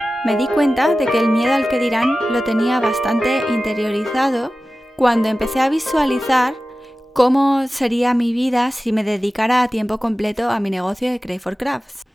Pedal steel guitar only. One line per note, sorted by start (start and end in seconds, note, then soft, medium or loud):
0.00 0.83 F5 medium
0.00 0.55 G#5 medium
0.55 0.83 G5 medium
1.08 1.41 A#4 medium
1.08 1.45 D5 loud
1.45 1.97 C5 medium
1.45 2.04 D#5 medium
2.02 2.78 D5 medium
2.02 2.84 F5 loud
2.83 3.18 A#4 medium
2.83 3.21 D5 medium
3.22 5.38 C5 medium
3.22 5.38 D#5 medium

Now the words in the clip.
Me di cuenta de que el miedo al que dirán lo tenía bastante interiorizado cuando empecé a visualizar cómo sería mi vida si me dedicara a tiempo completo a mi negocio de Crayford Crafts.